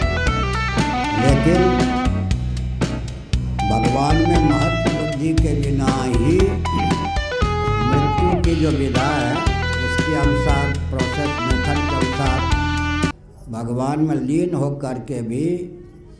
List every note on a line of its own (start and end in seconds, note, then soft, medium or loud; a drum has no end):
0.00 0.23 E1 medium
0.00 0.18 G#3 soft
0.00 0.17 D4 soft
0.00 0.16 F#4 medium
0.00 0.15 E5 loud
0.00 kick medium
0.00 ride medium
0.17 0.28 B4 medium
0.26 1.06 B1 medium
0.26 0.42 B2 medium
0.26 0.43 A3 medium
0.26 0.43 C#4 medium
0.26 0.43 D#4 medium
0.26 0.43 A4 medium
0.26 kick loud
0.26 ride medium
0.43 0.55 G4 medium
0.53 0.68 A4 medium
0.53 ride medium
0.68 0.78 G4 medium
0.77 0.93 B2 medium
0.77 0.94 A3 medium
0.77 0.94 C#4 medium
0.77 0.93 D4 medium
0.77 0.94 D#4 medium
0.77 snare loud
0.77 ride medium
0.93 1.03 B3 medium
1.04 1.17 D4 medium
1.04 ride medium
1.17 1.30 B3 medium
1.17 muted fingered electric bass stroke soft
1.29 1.96 B1 loud
1.29 1.54 A3 medium
1.29 kick loud
1.29 ride medium
1.55 2.04 B3 loud
1.55 ride medium
1.78 1.95 B2 medium
1.78 1.96 A3 medium
1.78 1.96 C#4 medium
1.78 1.96 D#4 medium
1.78 snare loud
1.78 ride medium
1.95 snare soft
2.04 2.27 F#2 medium
2.04 2.22 A3 soft
2.04 2.21 C#4 soft
2.04 2.21 D#4 soft
2.04 kick medium
2.04 ride medium
2.31 3.20 B1 loud
2.31 kick loud
2.31 ride medium
2.57 ride medium
2.81 2.98 B2 medium
2.81 2.98 A3 medium
2.81 2.98 C#4 medium
2.81 2.99 D#4 medium
2.81 snare loud
2.81 ride medium
3.08 ride medium
3.33 4.00 B1 loud
3.33 kick loud
3.33 ride medium
3.59 4.08 G5 loud
3.59 ride medium
3.83 4.00 B2 medium
3.83 4.00 A3 medium
3.83 4.01 C#4 medium
3.83 4.01 D#4 medium
3.83 snare loud
3.83 ride medium
4.10 4.32 G#1 medium
4.10 4.24 D5 loud
4.10 kick medium
4.10 ride medium
4.25 4.49 G5 medium
4.34 5.14 A1 medium
4.34 4.51 A3 medium
4.34 4.51 C#4 medium
4.34 4.51 G4 medium
4.34 4.52 B4 medium
4.34 kick loud
4.34 ride medium
4.51 4.86 E5 medium
4.61 ride medium
4.86 5.02 A3 medium
4.86 5.02 C#4 medium
4.86 5.03 G4 medium
4.86 5.03 B4 medium
4.86 5.11 E5 loud
4.86 snare loud
4.86 ride medium
5.12 ride medium
5.25 muted fingered electric bass stroke soft
5.38 6.04 A1 loud
5.38 kick loud
5.38 ride loud
5.63 ride medium
5.87 6.04 A3 medium
5.87 6.04 C#4 medium
5.87 6.05 G4 medium
5.87 6.05 B4 medium
5.87 snare loud
5.87 ride medium
6.13 6.36 F#1 medium
6.13 6.31 C#4 soft
6.13 6.30 G4 medium
6.13 6.29 B4 medium
6.13 kick medium
6.13 ride medium
6.29 snare soft
6.39 7.29 E1 loud
6.39 6.55 E3 medium
6.39 6.56 G#3 medium
6.39 6.56 D4 medium
6.39 6.56 F#4 loud
6.39 kick loud
6.39 ride medium
6.66 6.79 B5 loud
6.66 ride medium
6.79 6.90 G5 medium
6.91 7.07 E3 medium
6.91 7.07 G#3 medium
6.91 7.07 D4 medium
6.91 7.08 F#4 medium
6.91 7.04 B5 medium
6.91 snare loud
6.91 ride medium
7.05 7.16 G5 medium
7.16 7.30 D5 loud
7.16 kick medium
7.16 ride medium
7.32 7.41 B4 medium
7.41 7.64 E1 loud
7.41 8.40 G#4 loud
7.41 kick loud
7.41 snare medium
7.67 7.90 G#1 medium
7.67 high tom medium
7.81 high tom medium
7.92 8.15 F#1 medium
7.92 8.09 E3 medium
7.92 8.09 G#3 medium
7.92 8.09 D4 medium
7.92 8.10 F#4 medium
7.92 mid tom medium
8.17 8.41 E1 medium
8.17 8.35 G#3 soft
8.17 8.35 D4 medium
8.17 8.34 F#4 medium
8.17 floor tom loud
8.32 floor tom medium
8.44 9.23 E1 loud
8.44 kick loud
8.44 crash loud
8.70 ride medium
8.95 9.10 E4 medium
8.95 snare loud
8.95 ride medium
9.10 9.34 D4 medium
9.21 ride medium
9.35 9.46 E4 medium
9.35 muted fingered electric bass stroke soft
9.46 10.13 E1 loud
9.46 9.60 G4 medium
9.46 kick loud
9.46 ride medium
9.62 9.72 B4 medium
9.73 10.71 B4 medium
9.73 ride medium
9.98 snare loud
9.98 ride medium
10.23 10.45 B1 medium
10.23 kick medium
10.23 ride medium
10.49 11.37 E1 loud
10.49 kick loud
10.49 ride medium
10.75 ride medium
10.99 11.12 B4 medium
10.99 snare loud
10.99 ride medium
11.13 11.24 G4 medium
11.25 11.38 D4 medium
11.25 ride medium
11.39 11.50 E4 medium
11.50 12.17 E1 loud
11.50 11.64 B4 medium
11.50 kick loud
11.50 ride medium
11.64 11.75 G4 medium
11.75 11.89 D4 medium
11.75 ride medium
11.89 12.00 E4 medium
12.01 12.14 B4 medium
12.01 snare loud
12.01 ride medium
12.13 12.25 G4 medium
12.13 snare soft
12.25 12.49 E1 medium
12.25 12.39 D4 medium
12.25 kick medium
12.25 ride medium
12.39 12.50 E4 medium
12.50 13.11 E1 loud
12.50 13.11 D4 loud
12.50 kick loud
12.50 ride medium
12.77 ride medium
13.03 snare loud
13.03 ride medium